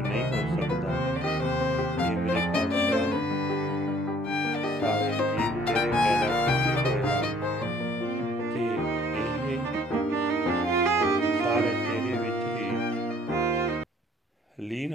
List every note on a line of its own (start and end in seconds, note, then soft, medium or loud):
0.00 0.30 C2 soft
0.00 0.16 D3 medium
0.00 0.24 G3 soft
0.05 0.08 D5 medium
0.13 0.32 D#3 soft
0.13 0.30 D#4 soft
0.13 0.30 C5 soft
0.13 0.31 D#5 medium
0.32 0.86 D2 soft
0.32 0.62 E3 medium
0.32 0.40 E5 medium
0.51 0.80 F3 soft
0.60 0.71 D3 medium
0.60 0.65 D5 medium
0.69 0.86 B2 medium
0.69 0.86 F4 soft
0.69 0.77 B4 medium
0.69 0.86 B4 soft
0.87 1.41 D#2 soft
0.87 1.17 C3 medium
0.87 1.17 C5 medium
1.06 1.35 C4 soft
1.16 1.26 D3 medium
1.16 1.23 D5 medium
1.24 1.42 D#3 medium
1.24 1.53 G4 soft
1.24 1.42 D#5 medium
1.42 1.96 D#2 soft
1.42 1.96 C3 medium
1.42 1.97 C5 medium
1.61 1.90 C4 soft
1.79 1.97 G4 soft
1.97 2.52 F2 medium
1.97 2.55 F3 medium
1.97 2.07 F5 medium
2.16 2.46 C4 soft
2.28 2.35 C5 medium
2.35 2.52 G#4 soft
2.35 2.52 D5 medium
2.35 2.43 D5 medium
2.54 3.09 F#2 medium
2.54 3.13 A3 medium
2.54 2.62 D#5 medium
2.72 3.04 C4 soft
2.72 2.93 D5 medium
2.92 3.09 A4 soft
2.92 3.13 C5 medium
2.92 3.09 C5 soft
3.11 3.67 G2 soft
3.11 4.07 D3 medium
3.11 4.07 B4 medium
3.31 3.61 G3 soft
3.50 3.80 G4 soft
3.69 4.24 G2 soft
3.88 4.18 G3 soft
4.07 4.26 G4 soft
4.26 4.81 G2 soft
4.26 4.84 D3 soft
4.26 4.56 G5 medium
4.45 4.75 A#3 soft
4.55 4.65 D5 medium
4.64 4.80 G4 soft
4.64 4.81 D5 soft
4.64 4.81 D#5 medium
4.82 5.36 G#2 medium
4.82 5.39 D#3 soft
4.82 5.09 F5 medium
5.00 5.30 C4 soft
5.11 5.20 D#5 medium
5.19 5.36 D#4 soft
5.19 5.37 C5 medium
5.19 5.36 C5 soft
5.37 5.90 A#1 medium
5.37 6.48 D3 medium
5.37 5.46 A#5 medium
5.55 5.85 F4 soft
5.67 5.70 F5 medium
5.73 5.90 A#4 soft
5.73 5.90 D5 medium
5.73 5.82 G5 medium
5.91 6.46 A#1 medium
5.91 6.23 G#5 medium
6.09 6.40 F4 soft
6.22 6.29 G5 medium
6.29 6.46 A#4 soft
6.29 6.46 D5 medium
6.29 6.49 F5 medium
6.47 7.02 C2 medium
6.47 7.00 D#3 medium
6.47 6.76 G5 medium
6.66 6.96 D#4 soft
6.76 6.80 D5 medium
6.84 7.02 G4 soft
6.84 7.02 C5 soft
6.84 6.93 D#5 medium
7.03 7.60 G#2 medium
7.03 7.63 D#3 soft
7.03 7.22 F5 medium
7.22 7.54 D#4 soft
7.22 7.30 D#5 medium
7.42 7.60 G#4 soft
7.42 7.60 C5 soft
7.42 7.63 C5 medium
7.61 8.19 A#2 soft
7.61 8.01 F3 soft
7.61 8.21 D5 medium
7.80 8.12 A#3 soft
8.00 8.21 C4 soft
8.00 8.32 F4 soft
8.19 8.77 A#2 soft
8.19 8.41 A#3 soft
8.39 8.71 A#3 soft
8.39 8.59 D4 soft
8.58 8.77 F4 medium
8.58 8.79 F4 soft
8.77 9.87 D#2 soft
8.77 9.87 A#3 soft
8.77 9.87 D#4 soft
8.77 9.18 D#4 medium
8.77 9.88 G4 soft
8.77 9.92 C5 soft
9.16 9.37 D4 medium
9.35 9.63 C4 medium
9.64 9.68 D4 medium
9.73 9.81 D#4 medium
9.90 10.45 G2 soft
9.90 10.45 A#3 soft
9.90 10.00 A#3 medium
9.90 10.45 D#4 soft
9.90 10.45 G4 soft
9.90 10.48 A#4 soft
10.11 10.32 D4 medium
10.30 10.50 D#4 medium
10.45 10.99 F2 soft
10.45 11.00 C4 soft
10.45 10.66 D4 medium
10.45 11.00 F4 soft
10.45 11.00 G#4 soft
10.45 11.01 F5 medium
10.66 10.87 F4 medium
10.86 11.04 G#4 medium
11.00 11.55 G2 soft
11.00 11.55 A#3 soft
11.00 11.54 D#4 soft
11.00 11.55 G4 soft
11.00 11.20 G4 medium
11.00 12.15 D#5 medium
11.21 11.41 D#4 medium
11.39 11.59 F4 medium
11.55 12.11 G#2 soft
11.55 12.11 C4 soft
11.55 12.11 D#4 soft
11.55 11.88 D#4 medium
11.55 12.12 F4 soft
11.86 11.94 D4 medium
11.95 12.03 C4 medium
12.12 12.68 A#2 soft
12.12 12.69 A#3 soft
12.12 13.08 A#3 medium
12.12 12.69 D#4 soft
12.12 12.69 F4 soft
12.12 12.67 F5 soft
12.69 13.27 A#2 soft
12.69 13.27 A#3 soft
12.69 13.27 D4 soft
12.69 13.27 F4 soft
12.69 12.93 G5 medium
12.92 13.12 F5 soft
13.10 13.29 D#5 soft
13.28 13.83 D#2 soft
13.28 13.84 A#3 soft
13.28 13.84 D#4 soft
13.28 13.70 F4 medium
13.28 13.84 G4 soft
13.28 13.84 C5 soft
13.68 13.84 D#4 medium